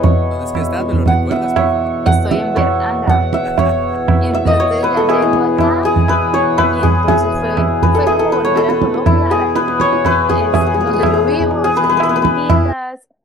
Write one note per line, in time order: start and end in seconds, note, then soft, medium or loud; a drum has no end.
0.00 3.57 E2 medium
0.00 3.57 B2 medium
0.00 0.79 G#4 medium
0.00 2.51 B4 medium
0.00 1.56 C#5 medium
0.00 1.38 D#5 medium
0.00 0.91 F#5 medium
0.00 0.52 G#5 medium
0.00 tabla tin loud
0.00 tabla ge medium
0.55 tabla na medium
0.55 tabla ge medium
0.80 tabla te medium
0.93 tabla ge soft
1.06 2.06 F#5 medium
1.06 tabla tin medium
1.06 tabla ge medium
1.31 2.30 E5 medium
1.31 tabla ke medium
1.56 2.56 C#5 medium
1.56 tabla na medium
1.56 tabla ge medium
2.06 3.09 F#5 medium
2.06 tabla tin medium
2.06 tabla ge medium
2.31 3.34 E5 medium
2.31 tabla ke medium
2.56 3.58 C#5 medium
2.56 tabla na medium
2.56 tabla ge medium
3.08 5.23 F#5 medium
3.08 tabla tin medium
3.08 tabla ge medium
3.33 4.34 E5 medium
3.33 tabla ke medium
3.58 12.74 E2 medium
3.58 12.74 B2 medium
3.58 4.59 C#5 medium
3.58 tabla tin loud
3.58 tabla ge loud
4.08 tabla na medium
4.08 tabla ge medium
4.33 4.53 E5 medium
4.33 tabla te medium
4.46 5.28 D#5 medium
4.46 tabla ge medium
4.58 6.33 C#5 loud
4.58 tabla tin medium
4.83 6.09 B4 medium
4.83 tabla na medium
4.97 5.15 A4 medium
5.09 5.85 G#4 medium
5.09 tabla na medium
5.22 5.60 E4 medium
5.33 tabla ke medium
5.59 9.06 E4 medium
5.59 tabla na medium
5.59 tabla ge medium
5.83 6.83 G#4 loud
5.83 tabla te medium
5.96 tabla ge medium
6.08 6.57 B4 medium
6.08 tabla na medium
6.08 tabla ge medium
6.34 8.44 C#5 loud
6.34 tabla te medium
6.58 7.82 B4 loud
6.58 tabla na medium
6.58 tabla ge medium
6.83 7.08 G#4 medium
6.83 tabla ge medium
7.08 8.01 G#4 loud
7.08 tabla tin loud
7.08 tabla ge loud
7.57 tabla na medium
7.57 tabla ge medium
7.82 8.32 B4 medium
7.82 tabla ge medium
7.95 8.13 A4 medium
8.07 8.25 G#4 medium
8.07 tabla tin medium
8.19 8.57 A4 medium
8.32 8.69 B4 medium
8.45 9.80 C#5 medium
8.56 9.37 A4 medium
8.56 tabla te medium
8.69 9.55 B4 medium
8.69 tabla te medium
8.82 tabla ke medium
8.94 tabla te medium
9.06 12.49 E4 medium
9.06 tabla na medium
9.06 tabla ge medium
9.31 10.29 G#4 loud
9.31 tabla te medium
9.55 10.05 B4 medium
9.55 tabla te medium
9.68 tabla te medium
9.80 12.37 C#5 loud
9.80 tabla ke medium
9.93 tabla te medium
10.05 11.76 B4 loud
10.05 tabla na medium
10.05 tabla ge medium
10.29 10.54 G#4 loud
10.29 tabla ge medium
10.54 10.61 G#4 medium
10.54 tabla tin loud
10.54 tabla ge loud
10.61 10.66 G#4 medium
10.66 10.74 G#4 medium
10.74 10.80 G#4 medium
10.81 10.87 G#4 medium
10.87 10.93 G#4 soft
10.93 11.00 G#4 medium
11.01 11.06 G#4 medium
11.01 tabla na medium
11.01 tabla ge medium
11.06 11.13 G#4 medium
11.14 11.64 G#4 medium
11.28 tabla te medium
11.39 tabla ge medium
11.51 tabla tin medium
11.64 12.74 G#4 loud
11.77 11.83 B4 medium
11.84 11.89 B4 medium
11.89 11.97 B4 medium
11.97 12.03 B4 medium
11.97 tabla na medium
12.03 12.09 B4 medium
12.09 12.15 B4 medium
12.16 12.22 B4 medium
12.22 12.74 B4 medium
12.22 tabla ke medium
12.49 12.74 E4 medium
12.49 tabla na medium
12.49 tabla ge medium